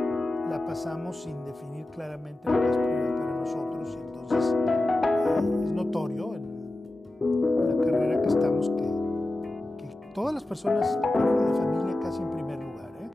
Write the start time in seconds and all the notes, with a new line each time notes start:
Already playing: B3 D#4 E4 F#4 G#4
2.46 B3 D#4
2.51 E4 F#4 A#4
2.62 B4
4.30 B3 D#4 E4 F#4
4.34 B4
4.68 E5
4.89 F#5
5.03 G#4 E5 G#5
5.25 D#4 B4
5.36 G#3 D#4
5.41 E4 F#4
5.45 B4
7.21 B3 G#4
7.42 D#4 B4
7.57 E4 C#5
7.78 D#4 B4
7.93 F#4 D#5
8.14 G#4 E5
8.26 G#3 D4
8.30 E4 F#4
8.34 B4
10.66 G#4 E5
10.81 F#5
11.03 B4 G#5
11.14 A3 C4
11.19 E4 G4
11.23 B4